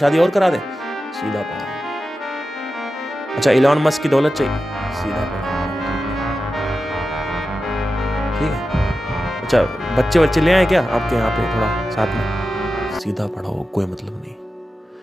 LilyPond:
<<
  \new Staff \with { instrumentName = "Pipe organ" } { \time 6/8 \key aes \major \tempo 4. = 55 << { ees'8 d'16 c'16 bes16 d'16 c'8 d'16 ees'16 f'16 ees'16 | d'8 c'16 bes16 c'16 d'16 ees'4. | c'8 bes8 c'8 des'4. | ees'4. c'8. des'16 ees'16 f'16 |
ees''8 d''16 c''16 bes'16 d''16 c''8 d''16 ees''16 f''16 ees''16 | d''8 c''16 bes'16 c''16 d''16 ees''4. | } \\ { g'8 f'8 g'8 aes'4. | bes'4. g'8. aes'16 bes'16 c''16 | ees''4. des''8 c''8 des''8 | bes'4. aes'8 bes'8 c''8 |
bes'4. aes'4. | f'4. g'4. | } >> }
  \new Staff \with { instrumentName = "Pipe organ" } { \clef bass \time 6/8 \key aes \major r2. | r2. | <aes,, aes,>8 <g,, g,>16 <f,, f,>16 <ees,, ees,>16 <g,, g,>16 <f,, f,>8 <g,, g,>16 <aes,, aes,>16 <bes,, bes,>16 <aes,, aes,>16 | <g,, g,>8 <f,, f,>16 <ees,, ees,>16 <f,, f,>16 <g,, g,>16 <aes,, aes,>4. |
<g,, g,>8 <f,, f,>8 <g,, g,>8 <aes,, aes,>4. | <bes,, bes,>4. <g,, g,>8. <aes,, aes,>16 <bes,, bes,>16 <c, c>16 | }
>>